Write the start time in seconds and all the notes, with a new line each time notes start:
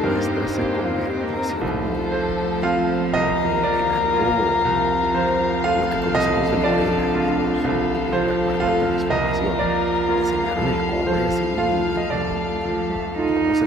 Already playing: G3 A#3 D#4 G4 C5
0.03 G2 C4 D#4 G4 A#4
0.17 A#3
0.29 C4 A#4
0.43 A#3 D#4
0.56 A#3 C4 G4 C5
0.69 A#3 G4
0.82 C4 D#4 F4
0.95 A#3 G4
1.08 C4 G4
1.21 A#3 D#4
1.34 C4 A#4
1.48 A#3 G4
1.60 C2 F3 A3 F4 A4 C5
1.73 A4
1.86 F5
1.99 F4
2.12 A3 A4 C5
2.38 F4
2.63 C4 F4 F5
2.76 F4
2.90 F5
3.02 F5
3.14 C2 A#3 A#4 D#5 F5
3.27 D6
3.39 A#5
3.53 A#4
3.63 F3 D5
3.90 A#4
4.13 A#3 F4 D5
4.27 A#4
4.64 C2 F3 C4 F4
4.77 A5
4.91 F5
5.03 F4
5.14 F3 C5
5.40 F4
5.64 A3 F4 A4 F5
5.78 F4
5.90 F5
6.03 F5
6.15 C2 A3 D#5
6.27 F4
6.39 D5
6.52 D4
6.64 F3 F4 D5
6.89 D4
7.13 A3 F4
7.26 D4
7.39 D5
7.51 D5
7.63 C2 F3 F4 A4
7.75 A4
7.89 F5
8.00 F4
8.12 F3 A4 C5
8.36 F4
8.60 A3 F4 A4 F5
8.72 F4
8.98 F5
9.10 C2 A#3 A#4 D#5 F5
9.21 D6
9.33 A#5
9.45 A#4
9.59 F3 D5
9.83 A#4
10.07 A#3 F4 D5
10.19 A#4
10.31 A#5
10.56 C2 F3 A3 F4 A4
10.68 A4
10.81 F5
10.93 F4
11.06 F3 A4 C5
11.31 F4
11.56 F3 A3 F4 A4 F5
11.70 F4
11.97 D#5 F5
12.09 C2 F3 A3 A4 D5
12.23 F4
12.37 D5
12.64 F3 F4
12.91 A3
13.18 A3 D#4 F4
13.45 D5
13.58 D5